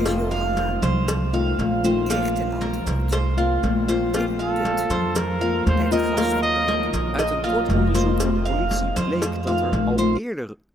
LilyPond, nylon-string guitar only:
\new Staff \with { instrumentName = "Nylon-string guitar" } { \time 4/4 \key f \phrygian \tempo 4 = 118 <c ees a c' f'>2 r8 <ees a c' f'>8 <ees a c' f'>8 <ees a c' f'>8 | <f bes c' f'>2 r8 <bes c' f'>8 <f bes c' f'>8 <bes c' f'>8 | <f bes c' f'>2 r8 <bes c' f'>8 <f bes c' f'>8 <bes c' f'>8 | <ees ges bes f'>2 r8 <ges bes f'>8 <ees ges bes f'>8 <ges bes f'>8 |
<c ees a c' f'>2 r8 <ees a c' f'>8 <ees a c' f'>8 <ees a c' f'>8 | }